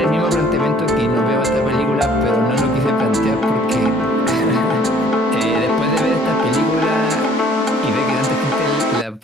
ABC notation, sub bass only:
X:1
M:4/4
L:1/16
Q:1/4=106
K:Am
V:1 name="Sub bass" clef=bass
z2 F,,,2 z2 F,,,2 z2 F,,, F,,,2 z C,,2 | z2 A,,,2 z2 A,,,2 z2 A,,, A,,,2 z A,,,2 | z2 A,,,2 z2 A,,,2 z2 A,,, A,,,2 z A,,,2 | z2 G,,,2 z2 G,,,2 z2 G,,, G,,,2 z G,,,2 |]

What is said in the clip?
el mismo planteamiento que no veo esta película, pero no lo quise plantear porque eh, después de ver esta película y ver que tanta gente la